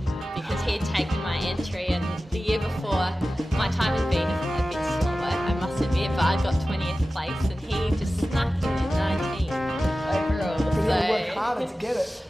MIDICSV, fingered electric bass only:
0, 0, Header, 1, 3, 480
1, 0, Start_track
1, 0, Key_signature, -4, "minor"
1, 0, Tempo, 600601
1, 886, Time_signature, 4, 2, 24, 8
1, 8803, End_track
2, 0, Start_track
2, 0, Title_t, "Fingered electric bass"
2, 0, Program_c, 0, 33
2, 0, Note_on_c, 0, 36, 85
2, 116, Note_off_c, 0, 36, 0
2, 409, Note_on_c, 0, 29, 88
2, 509, Note_off_c, 0, 29, 0
2, 642, Note_on_c, 0, 39, 76
2, 830, Note_off_c, 0, 39, 0
2, 1012, Note_on_c, 0, 29, 71
2, 1386, Note_off_c, 0, 29, 0
2, 1508, Note_on_c, 0, 41, 78
2, 1691, Note_off_c, 0, 41, 0
2, 2084, Note_on_c, 0, 29, 81
2, 2187, Note_off_c, 0, 29, 0
2, 2336, Note_on_c, 0, 41, 88
2, 2569, Note_on_c, 0, 36, 84
2, 2581, Note_off_c, 0, 41, 0
2, 2671, Note_off_c, 0, 36, 0
2, 2811, Note_on_c, 0, 29, 97
2, 2912, Note_off_c, 0, 29, 0
2, 2934, Note_on_c, 0, 41, 79
2, 3036, Note_on_c, 0, 29, 97
2, 3048, Note_off_c, 0, 41, 0
2, 3143, Note_off_c, 0, 29, 0
2, 3297, Note_on_c, 0, 41, 114
2, 3480, Note_off_c, 0, 41, 0
2, 4617, Note_on_c, 0, 36, 90
2, 4703, Note_off_c, 0, 36, 0
2, 4741, Note_on_c, 0, 39, 98
2, 4839, Note_off_c, 0, 39, 0
2, 4856, Note_on_c, 0, 39, 76
2, 4943, Note_off_c, 0, 39, 0
2, 4966, Note_on_c, 0, 41, 97
2, 5153, Note_off_c, 0, 41, 0
2, 5224, Note_on_c, 0, 39, 103
2, 5960, Note_off_c, 0, 39, 0
2, 6161, Note_on_c, 0, 29, 84
2, 6400, Note_on_c, 0, 41, 91
2, 6412, Note_off_c, 0, 29, 0
2, 6589, Note_off_c, 0, 41, 0
2, 6661, Note_on_c, 0, 29, 100
2, 6758, Note_off_c, 0, 29, 0
2, 6766, Note_on_c, 0, 41, 89
2, 6877, Note_on_c, 0, 29, 92
2, 6889, Note_off_c, 0, 41, 0
2, 6983, Note_off_c, 0, 29, 0
2, 7138, Note_on_c, 0, 41, 104
2, 7320, Note_off_c, 0, 41, 0
2, 8454, Note_on_c, 0, 36, 91
2, 8539, Note_off_c, 0, 36, 0
2, 8567, Note_on_c, 0, 39, 93
2, 8667, Note_off_c, 0, 39, 0
2, 8694, Note_on_c, 0, 39, 85
2, 8778, Note_off_c, 0, 39, 0
2, 8803, End_track
3, 0, Start_track
3, 0, Title_t, "Muted fingered electric bass strokes"
3, 4485, Note_on_c, 9, 29, 37
3, 4565, Note_off_c, 9, 29, 0
3, 8327, Note_on_c, 9, 29, 39
3, 8407, Note_off_c, 9, 29, 0
3, 8803, End_track
0, 0, End_of_file